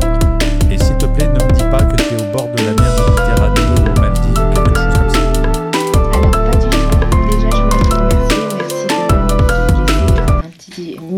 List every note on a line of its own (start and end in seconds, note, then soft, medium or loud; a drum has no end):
0.00 0.20 D1 loud
0.00 0.39 E4 medium
0.00 0.39 E5 medium
0.00 closed hi-hat medium
0.21 0.59 D1 loud
0.21 kick medium
0.21 closed hi-hat medium
0.41 0.78 D4 medium
0.41 0.78 D5 medium
0.41 snare loud
0.41 closed hi-hat medium
0.61 0.80 D1 loud
0.61 kick loud
0.61 closed hi-hat medium
0.80 1.47 D1 loud
0.80 1.18 C4 medium
0.80 1.18 C5 medium
0.80 kick loud
0.80 closed hi-hat medium
1.00 closed hi-hat medium
1.20 1.38 D4 medium
1.20 1.38 D5 medium
1.20 closed hi-hat medium
1.40 1.58 C4 medium
1.40 1.57 C5 medium
1.40 closed hi-hat medium
1.49 1.78 D1 loud
1.49 kick loud
1.59 1.97 E4 medium
1.59 1.96 E5 medium
1.59 closed hi-hat medium
1.79 1.99 D1 loud
1.79 kick medium
1.79 closed hi-hat medium
1.99 2.55 D4 medium
1.99 2.55 D5 medium
1.99 snare loud
1.99 closed hi-hat medium
2.19 closed hi-hat medium
2.38 closed hi-hat medium
2.58 2.76 A3 medium
2.58 2.76 A4 medium
2.58 snare medium
2.58 closed hi-hat medium
2.78 3.06 E1 loud
2.78 5.91 E3 medium
2.78 5.91 B3 medium
2.78 5.91 D4 medium
2.78 5.91 G4 medium
2.78 3.92 B4 loud
2.78 2.96 E5 medium
2.78 2.95 E6 medium
2.78 kick loud
2.78 closed hi-hat medium
2.78 crash loud
2.98 3.16 D5 medium
2.98 3.15 D6 medium
2.98 closed hi-hat medium
3.07 3.36 E1 loud
3.07 kick loud
3.17 3.55 F5 medium
3.17 3.54 F6 medium
3.17 cross-stick medium
3.17 closed hi-hat medium
3.37 3.68 G1 loud
3.37 kick medium
3.37 closed hi-hat medium
3.57 3.94 E5 medium
3.57 3.94 E6 medium
3.57 snare loud
3.57 closed hi-hat medium
3.67 3.76 E2 loud
3.77 3.95 E1 loud
3.77 kick loud
3.77 closed hi-hat medium
3.86 cross-stick loud
3.96 4.63 E1 loud
3.96 4.34 D5 medium
3.96 4.33 D6 medium
3.96 kick loud
3.96 closed hi-hat medium
4.16 closed hi-hat medium
4.36 5.70 A4 loud
4.36 4.54 E5 medium
4.36 4.53 E6 medium
4.36 closed hi-hat medium
4.56 4.74 D5 medium
4.56 4.73 D6 medium
4.56 closed hi-hat medium
4.65 4.94 E1 loud
4.65 kick loud
4.75 5.13 F5 medium
4.75 5.12 F6 medium
4.75 cross-stick medium
4.75 closed hi-hat medium
4.95 5.36 E1 loud
4.95 kick medium
4.95 closed hi-hat medium
5.15 5.71 E5 medium
5.15 5.70 E6 medium
5.15 snare loud
5.15 closed hi-hat medium
5.34 5.53 D1 loud
5.34 closed hi-hat medium
5.44 cross-stick loud
5.54 closed hi-hat medium
5.74 5.93 G4 medium
5.74 5.92 B4 medium
5.74 5.91 B5 medium
5.74 snare medium
5.74 closed hi-hat medium
5.74 open hi-hat medium
5.80 closed hi-hat medium
5.87 closed hi-hat soft
5.93 6.15 D1 loud
5.93 9.06 D3 medium
5.93 9.06 A3 medium
5.93 9.06 C4 medium
5.93 9.06 F4 loud
5.93 7.08 A4 loud
5.93 6.12 D5 medium
5.93 6.11 D6 medium
5.93 kick loud
5.93 closed hi-hat medium
6.13 6.23 D2 loud
6.13 6.31 C5 medium
6.13 6.31 C6 medium
6.13 closed hi-hat medium
6.23 6.52 D1 loud
6.23 kick loud
6.33 6.71 E5 medium
6.33 6.70 E6 medium
6.33 cross-stick medium
6.33 closed hi-hat medium
6.53 6.91 D1 loud
6.53 kick medium
6.53 closed hi-hat medium
6.72 7.10 D5 medium
6.72 7.10 D6 medium
6.72 snare loud
6.72 closed hi-hat medium
6.92 7.11 D1 loud
6.92 kick loud
6.92 closed hi-hat medium
7.02 cross-stick loud
7.12 7.78 D1 loud
7.12 7.50 C5 medium
7.12 7.49 C6 medium
7.12 kick loud
7.12 closed hi-hat medium
7.32 closed hi-hat medium
7.51 8.66 B4 loud
7.51 7.69 D5 medium
7.51 7.69 D6 medium
7.51 closed hi-hat medium
7.71 7.89 C5 medium
7.71 7.89 C6 medium
7.71 closed hi-hat medium
7.81 8.10 D1 loud
7.81 kick loud
7.91 8.28 E5 medium
7.91 8.28 E6 medium
7.91 closed hi-hat medium
8.11 8.30 D1 loud
8.11 kick medium
8.11 closed hi-hat medium
8.30 8.86 D5 medium
8.30 8.86 D6 medium
8.30 snare loud
8.30 closed hi-hat medium
8.50 closed hi-hat medium
8.60 cross-stick loud
8.70 8.89 C5 medium
8.70 closed hi-hat medium
8.90 9.08 A4 medium
8.90 9.09 D5 medium
8.90 9.07 A5 medium
8.90 snare medium
8.90 closed hi-hat medium
9.09 9.38 E1 loud
9.09 9.38 D3 loud
9.09 9.38 E3 loud
9.09 10.41 E3 medium
9.09 9.38 G3 loud
9.09 10.41 B3 medium
9.09 10.41 D4 medium
9.09 10.41 G4 medium
9.09 10.24 B4 loud
9.09 9.27 E5 medium
9.09 9.27 E6 medium
9.09 kick loud
9.09 closed hi-hat medium
9.29 9.47 D5 medium
9.29 9.47 D6 medium
9.29 closed hi-hat medium
9.39 9.67 E1 loud
9.39 kick loud
9.49 9.86 F5 medium
9.49 9.86 F6 medium
9.49 cross-stick medium
9.49 closed hi-hat medium
9.69 10.00 G1 loud
9.69 kick medium
9.69 closed hi-hat medium
9.88 10.26 E5 medium
9.88 10.25 E6 medium
9.88 snare loud
9.88 closed hi-hat medium
9.98 10.08 E2 loud
10.08 10.27 E1 loud
10.08 kick medium
10.08 closed hi-hat medium
10.18 cross-stick loud
10.28 10.41 E1 loud
10.28 10.41 D5 medium
10.28 10.41 D6 medium
10.28 kick loud
10.28 closed hi-hat medium